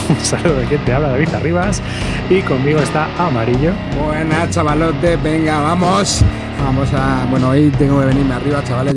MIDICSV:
0, 0, Header, 1, 4, 480
1, 0, Start_track
1, 0, Tempo, 763359
1, 1266, Time_signature, 4, 2, 24, 8
1, 5608, End_track
2, 0, Start_track
2, 0, Title_t, "Distorted electric guitar"
2, 0, Program_c, 0, 30
2, 0, Note_on_c, 0, 38, 85
2, 0, Note_on_c, 0, 45, 91
2, 0, Note_on_c, 0, 50, 104
2, 298, Note_off_c, 0, 38, 0
2, 300, Note_off_c, 0, 45, 0
2, 301, Note_off_c, 0, 50, 0
2, 303, Note_on_c, 0, 35, 88
2, 306, Note_on_c, 0, 42, 102
2, 309, Note_on_c, 0, 47, 102
2, 537, Note_off_c, 0, 35, 0
2, 539, Note_off_c, 0, 42, 0
2, 540, Note_off_c, 0, 47, 0
2, 541, Note_on_c, 0, 36, 92
2, 542, Note_on_c, 0, 43, 94
2, 542, Note_on_c, 0, 48, 96
2, 776, Note_off_c, 0, 36, 0
2, 777, Note_off_c, 0, 43, 0
2, 777, Note_off_c, 0, 48, 0
2, 781, Note_on_c, 0, 35, 69
2, 783, Note_on_c, 0, 42, 80
2, 976, Note_off_c, 0, 35, 0
2, 977, Note_off_c, 0, 42, 0
2, 1020, Note_on_c, 0, 35, 91
2, 1021, Note_on_c, 0, 42, 99
2, 1025, Note_on_c, 0, 47, 104
2, 1252, Note_off_c, 0, 35, 0
2, 1253, Note_off_c, 0, 42, 0
2, 1256, Note_off_c, 0, 47, 0
2, 1260, Note_on_c, 0, 35, 103
2, 1261, Note_on_c, 0, 42, 115
2, 1264, Note_on_c, 0, 47, 112
2, 1742, Note_off_c, 0, 35, 0
2, 1742, Note_on_c, 0, 38, 98
2, 1746, Note_off_c, 0, 42, 0
2, 1746, Note_on_c, 0, 45, 102
2, 1749, Note_off_c, 0, 47, 0
2, 1749, Note_on_c, 0, 50, 102
2, 2216, Note_off_c, 0, 38, 0
2, 2218, Note_on_c, 0, 35, 91
2, 2219, Note_off_c, 0, 45, 0
2, 2220, Note_off_c, 0, 50, 0
2, 2222, Note_on_c, 0, 42, 101
2, 2223, Note_on_c, 0, 47, 114
2, 2453, Note_off_c, 0, 35, 0
2, 2456, Note_on_c, 0, 36, 87
2, 2457, Note_off_c, 0, 42, 0
2, 2457, Note_off_c, 0, 47, 0
2, 2464, Note_on_c, 0, 43, 90
2, 2465, Note_on_c, 0, 48, 112
2, 2694, Note_off_c, 0, 36, 0
2, 2697, Note_off_c, 0, 43, 0
2, 2698, Note_off_c, 0, 48, 0
2, 2700, Note_on_c, 0, 35, 63
2, 2703, Note_on_c, 0, 42, 83
2, 2895, Note_off_c, 0, 35, 0
2, 2896, Note_off_c, 0, 42, 0
2, 2939, Note_on_c, 0, 35, 88
2, 2941, Note_on_c, 0, 47, 111
2, 2944, Note_on_c, 0, 42, 101
2, 3175, Note_off_c, 0, 35, 0
2, 3176, Note_off_c, 0, 47, 0
2, 3177, Note_off_c, 0, 42, 0
2, 3182, Note_on_c, 0, 35, 107
2, 3184, Note_on_c, 0, 42, 111
2, 3187, Note_on_c, 0, 47, 121
2, 3656, Note_off_c, 0, 35, 0
2, 3657, Note_off_c, 0, 42, 0
2, 3659, Note_off_c, 0, 47, 0
2, 3661, Note_on_c, 0, 45, 91
2, 3662, Note_on_c, 0, 38, 102
2, 3663, Note_on_c, 0, 50, 101
2, 4136, Note_off_c, 0, 38, 0
2, 4136, Note_off_c, 0, 45, 0
2, 4136, Note_off_c, 0, 50, 0
2, 4140, Note_on_c, 0, 35, 98
2, 4146, Note_on_c, 0, 42, 106
2, 4146, Note_on_c, 0, 47, 117
2, 4375, Note_off_c, 0, 35, 0
2, 4378, Note_off_c, 0, 42, 0
2, 4378, Note_off_c, 0, 47, 0
2, 4381, Note_on_c, 0, 36, 90
2, 4385, Note_on_c, 0, 43, 100
2, 4388, Note_on_c, 0, 48, 110
2, 4616, Note_off_c, 0, 36, 0
2, 4617, Note_off_c, 0, 43, 0
2, 4619, Note_off_c, 0, 48, 0
2, 4626, Note_on_c, 0, 35, 66
2, 4628, Note_on_c, 0, 42, 80
2, 4817, Note_off_c, 0, 35, 0
2, 4818, Note_off_c, 0, 42, 0
2, 4865, Note_on_c, 0, 35, 94
2, 4867, Note_on_c, 0, 42, 110
2, 4869, Note_on_c, 0, 47, 102
2, 5097, Note_off_c, 0, 35, 0
2, 5098, Note_off_c, 0, 42, 0
2, 5100, Note_off_c, 0, 47, 0
2, 5105, Note_on_c, 0, 35, 96
2, 5109, Note_on_c, 0, 47, 118
2, 5112, Note_on_c, 0, 42, 109
2, 5577, Note_off_c, 0, 35, 0
2, 5579, Note_off_c, 0, 47, 0
2, 5580, Note_off_c, 0, 42, 0
2, 5584, Note_on_c, 0, 38, 91
2, 5587, Note_on_c, 0, 45, 92
2, 5588, Note_on_c, 0, 50, 91
2, 5608, Note_off_c, 0, 38, 0
2, 5608, Note_off_c, 0, 45, 0
2, 5608, Note_off_c, 0, 50, 0
2, 5608, End_track
3, 0, Start_track
3, 0, Title_t, "Fingered electric bass"
3, 0, Program_c, 1, 33
3, 0, Note_on_c, 1, 26, 101
3, 280, Note_off_c, 1, 26, 0
3, 305, Note_on_c, 1, 23, 95
3, 529, Note_off_c, 1, 23, 0
3, 547, Note_on_c, 1, 24, 92
3, 770, Note_off_c, 1, 24, 0
3, 783, Note_on_c, 1, 23, 80
3, 1008, Note_off_c, 1, 23, 0
3, 1026, Note_on_c, 1, 23, 97
3, 1249, Note_off_c, 1, 23, 0
3, 1266, Note_on_c, 1, 23, 89
3, 1721, Note_off_c, 1, 23, 0
3, 1745, Note_on_c, 1, 26, 102
3, 2200, Note_off_c, 1, 26, 0
3, 2225, Note_on_c, 1, 23, 101
3, 2449, Note_off_c, 1, 23, 0
3, 2466, Note_on_c, 1, 24, 100
3, 2689, Note_off_c, 1, 24, 0
3, 2708, Note_on_c, 1, 23, 78
3, 2930, Note_off_c, 1, 23, 0
3, 2944, Note_on_c, 1, 23, 91
3, 3168, Note_off_c, 1, 23, 0
3, 3185, Note_on_c, 1, 23, 98
3, 3640, Note_off_c, 1, 23, 0
3, 3672, Note_on_c, 1, 26, 101
3, 4123, Note_off_c, 1, 26, 0
3, 4145, Note_on_c, 1, 23, 95
3, 4368, Note_off_c, 1, 23, 0
3, 4386, Note_on_c, 1, 24, 97
3, 4609, Note_off_c, 1, 24, 0
3, 4627, Note_on_c, 1, 23, 76
3, 4849, Note_off_c, 1, 23, 0
3, 4865, Note_on_c, 1, 23, 92
3, 5088, Note_off_c, 1, 23, 0
3, 5105, Note_on_c, 1, 23, 95
3, 5559, Note_off_c, 1, 23, 0
3, 5582, Note_on_c, 1, 26, 99
3, 5608, Note_off_c, 1, 26, 0
3, 5608, End_track
4, 0, Start_track
4, 0, Title_t, "Drums"
4, 62, Note_on_c, 9, 49, 63
4, 125, Note_off_c, 9, 49, 0
4, 305, Note_on_c, 9, 36, 105
4, 308, Note_on_c, 9, 49, 79
4, 368, Note_off_c, 9, 36, 0
4, 371, Note_off_c, 9, 49, 0
4, 545, Note_on_c, 9, 36, 102
4, 545, Note_on_c, 9, 49, 61
4, 608, Note_off_c, 9, 36, 0
4, 608, Note_off_c, 9, 49, 0
4, 791, Note_on_c, 9, 49, 86
4, 798, Note_on_c, 9, 38, 120
4, 853, Note_off_c, 9, 49, 0
4, 860, Note_off_c, 9, 38, 0
4, 1026, Note_on_c, 9, 36, 101
4, 1029, Note_on_c, 9, 49, 67
4, 1089, Note_off_c, 9, 36, 0
4, 1092, Note_off_c, 9, 49, 0
4, 1262, Note_on_c, 9, 49, 87
4, 1266, Note_on_c, 9, 36, 104
4, 1325, Note_off_c, 9, 49, 0
4, 1328, Note_off_c, 9, 36, 0
4, 1510, Note_on_c, 9, 49, 68
4, 1573, Note_off_c, 9, 49, 0
4, 1746, Note_on_c, 9, 49, 93
4, 1753, Note_on_c, 9, 38, 112
4, 1809, Note_off_c, 9, 49, 0
4, 1816, Note_off_c, 9, 38, 0
4, 1988, Note_on_c, 9, 49, 71
4, 2051, Note_off_c, 9, 49, 0
4, 2223, Note_on_c, 9, 49, 83
4, 2225, Note_on_c, 9, 36, 100
4, 2286, Note_off_c, 9, 49, 0
4, 2288, Note_off_c, 9, 36, 0
4, 2466, Note_on_c, 9, 36, 103
4, 2469, Note_on_c, 9, 49, 61
4, 2529, Note_off_c, 9, 36, 0
4, 2532, Note_off_c, 9, 49, 0
4, 2709, Note_on_c, 9, 49, 92
4, 2716, Note_on_c, 9, 38, 120
4, 2772, Note_off_c, 9, 49, 0
4, 2778, Note_off_c, 9, 38, 0
4, 2946, Note_on_c, 9, 36, 99
4, 2948, Note_on_c, 9, 49, 61
4, 3009, Note_off_c, 9, 36, 0
4, 3011, Note_off_c, 9, 49, 0
4, 3185, Note_on_c, 9, 36, 115
4, 3189, Note_on_c, 9, 49, 84
4, 3248, Note_off_c, 9, 36, 0
4, 3252, Note_off_c, 9, 49, 0
4, 3431, Note_on_c, 9, 49, 62
4, 3494, Note_off_c, 9, 49, 0
4, 3664, Note_on_c, 9, 49, 80
4, 3671, Note_on_c, 9, 38, 117
4, 3727, Note_off_c, 9, 49, 0
4, 3734, Note_off_c, 9, 38, 0
4, 3908, Note_on_c, 9, 49, 64
4, 3971, Note_off_c, 9, 49, 0
4, 4143, Note_on_c, 9, 36, 106
4, 4147, Note_on_c, 9, 49, 80
4, 4206, Note_off_c, 9, 36, 0
4, 4209, Note_off_c, 9, 49, 0
4, 4385, Note_on_c, 9, 36, 103
4, 4388, Note_on_c, 9, 49, 63
4, 4395, Note_on_c, 9, 38, 34
4, 4447, Note_off_c, 9, 36, 0
4, 4451, Note_off_c, 9, 49, 0
4, 4458, Note_off_c, 9, 38, 0
4, 4625, Note_on_c, 9, 49, 90
4, 4632, Note_on_c, 9, 38, 123
4, 4688, Note_off_c, 9, 49, 0
4, 4695, Note_off_c, 9, 38, 0
4, 4864, Note_on_c, 9, 36, 97
4, 4866, Note_on_c, 9, 49, 59
4, 4927, Note_off_c, 9, 36, 0
4, 4929, Note_off_c, 9, 49, 0
4, 5104, Note_on_c, 9, 36, 110
4, 5108, Note_on_c, 9, 49, 85
4, 5167, Note_off_c, 9, 36, 0
4, 5171, Note_off_c, 9, 49, 0
4, 5348, Note_on_c, 9, 49, 65
4, 5411, Note_off_c, 9, 49, 0
4, 5582, Note_on_c, 9, 49, 90
4, 5589, Note_on_c, 9, 38, 124
4, 5608, Note_off_c, 9, 38, 0
4, 5608, Note_off_c, 9, 49, 0
4, 5608, End_track
0, 0, End_of_file